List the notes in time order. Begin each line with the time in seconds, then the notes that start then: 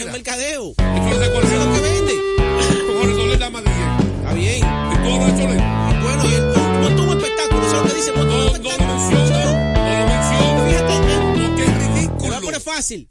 0.79 F#1 F#2, kick, closed hi-hat
1.11 F#1 G2 B4, closed hi-hat
1.42 B1 B2 A4, snare, closed hi-hat
1.75 F#1 G2 G4, closed hi-hat
2.06 G4, closed hi-hat
2.38 C#2 C#3, kick, closed hi-hat
2.69 muted overdriven electric guitar stroke, snare, closed hi-hat
3.02 F#1 G2, closed hi-hat
3.34 kick, closed hi-hat
3.66 B1 B2, kick, closed hi-hat
3.98 F#1 G2, snare, closed hi-hat
4.31 F#1 G2, closed hi-hat
4.62 D2 D3, kick, closed hi-hat
4.94 F#1 F#2, kick, closed hi-hat
5.27 snare, closed hi-hat
5.59 A1 A2, kick, closed hi-hat
5.91 D2 D3, kick, closed hi-hat
6.23 D2 D3 B4, closed hi-hat
6.55 F#2 F#3 A4, snare, closed hi-hat
6.87 D2 D3 G4, snare, closed hi-hat
7.19 A4, closed hi-hat
7.51 G#2 G#3, kick, closed hi-hat
7.83 muted picked electric bass stroke, muted overdriven electric guitar stroke, snare, closed hi-hat
8.16 D2 D3, closed hi-hat
8.48 kick, closed hi-hat
8.80 F#2 F#3, kick, closed hi-hat
9.12 D2 D3 B4, snare, closed hi-hat
9.30 D5
9.44 D2 D3 E5, closed hi-hat
9.76 A2 A3, kick, closed hi-hat
10.07 D2 D3, kick, closed hi-hat
10.39 D5, snare, closed hi-hat
10.57 B4
10.71 E2 E3, kick, closed hi-hat
10.90 G4
11.03 E1 E2, kick, closed hi-hat
11.21 G4
11.34 E1 E2 E4, closed hi-hat
11.67 A1 A2, snare, closed hi-hat
11.98 E1 E2, closed hi-hat
12.30 closed hi-hat